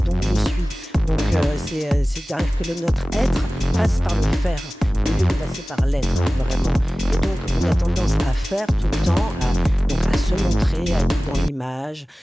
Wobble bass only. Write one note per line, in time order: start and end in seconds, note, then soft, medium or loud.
0.00 0.20 F2 loud
0.22 0.44 G#1 loud
0.94 1.30 G#1 loud
1.32 1.41 F2 loud
1.43 1.65 F1 loud
2.88 3.35 F1 loud
3.36 3.59 F1 loud
3.61 3.72 F1 medium
3.74 4.07 F2 loud
4.09 4.31 G#1 loud
4.81 5.17 G#1 loud
5.19 5.28 F2 loud
5.30 5.52 F1 loud
6.02 6.13 F1 loud
6.16 6.38 F2 loud
6.40 6.62 F1 loud
6.64 6.73 F1 loud
6.75 7.22 F1 loud
7.23 7.46 F1 loud
7.48 7.59 F1 medium
7.61 7.94 F2 loud
7.96 8.18 G#1 loud
8.69 9.04 G#1 loud
9.06 9.15 F2 loud
9.17 9.39 F1 loud
9.41 9.64 F1 loud
9.65 9.88 F#1 loud
9.90 10.25 D#1 loud
10.27 10.60 G#1 loud
10.62 11.09 F1 loud
11.11 11.33 F1 loud
11.35 11.46 F1 medium